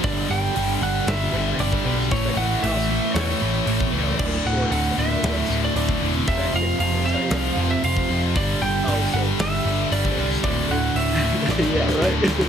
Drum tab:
CC |----------------|----------------|x---------------|----------------|
HH |o---o---o---o---|o---o---o---o---|----o---o---o---|o---o---o---o---|
SD |--------o-------|--------o-------|--------o-------|--------o-------|
BD |o------------o--|o------------o--|o------------o--|o------------o--|

CC |----------------|----------------|
HH |o---o---o---o---|o---o-----------|
SD |--------o-------|--------oo-oo-oo|
BD |o------------o--|o---------------|